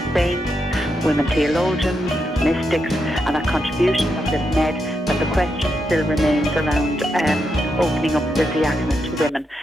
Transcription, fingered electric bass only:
0.04 E1
0.44 G1
0.85 A1
1.28 B1
1.54 D#2
1.81 B1
2.08 D#2
2.36 E2
2.88 D#2
3.44 G#1
3.71 B1
3.99 G#1
4.26 G#1
5.07 G#1
5.62 F#1
5.89 A1
6.17 F#1
6.43 F#1
7.25 F#2
7.55 B1
8.08 D#2
8.35 B1
8.63 B1

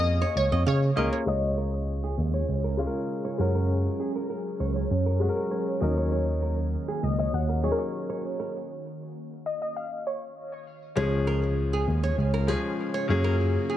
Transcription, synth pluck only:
Already playing: D#5
0.37 C#5
0.68 C#5
1.28 D#5
7.04 D#5
7.19 D#5
7.34 F#5
7.64 C#5
7.72 A#4
7.79 C#5
9.46 D#5
9.62 D#5
9.76 F5
10.07 C#5

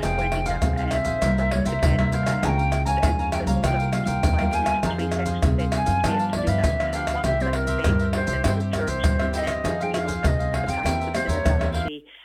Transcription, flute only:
0.03 G5
0.46 F5
0.92 E5
1.52 C#5
1.66 E5 G5
2.13 F5
2.45 G5 A5
2.86 G#5
3.33 G5
3.65 G5
3.93 F5
4.07 G5
4.54 G#5
4.85 A#5
5.16 F5
5.76 G#5
6.06 A5
6.36 D5
6.48 E5
6.95 F5
7.26 E5
7.42 C5
7.55 A#4
8.15 C5
8.46 C5
8.76 A#4
8.89 C5
9.36 D#5
9.82 G5
9.95 F5
10.27 D#5
10.55 F5
10.69 G5
11.15 C5
11.29 C#5
11.74 F5

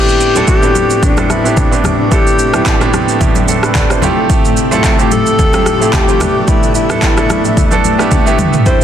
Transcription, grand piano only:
Already playing: A2 B3 C4 D4 E4 G4
0.35 A2 B3 C4 D4 E4 A4
0.62 A2 B3 C4 D4 E4 F#4
0.71 G4
1.17 A2 B3 C4 D4 E4 A4
1.44 A2 B3 C4 D4 E4 G4
1.71 A2 B3 C4 D4 E4 G4
2.11 A2 B3 C4 D4 E4 A4
2.53 A2 B3 C4 D4 E4 G4
2.80 A2 B3 C4 D4 E4 G4
3.21 G3 E4
3.36 B3 G4
3.48 C4 A4
3.63 D4 B4
3.75 D5
3.90 E4 C5
4.02 A3 C4 E4 F4 G4
4.71 A3 C4 E4 F4 A4
4.98 A3 C4 E4 F4 G4
5.53 A3 C4 E4 F4 G4
5.80 A3 C4 E4 F4 G4
6.07 A3 C4 E4 F4 G4
6.20 A3 B3 D4 E4 G4
6.89 A3 B3 D4 E4 A4
7.17 A3 B3 D4 E4 A4
7.71 A3 B3 D4 E4 A4
7.98 A3 B3 D4 E4 G4
8.12 A5
8.26 A3 B3 D4 E4 G4 E5
8.65 A2 A3 C4 D4 E4 G4

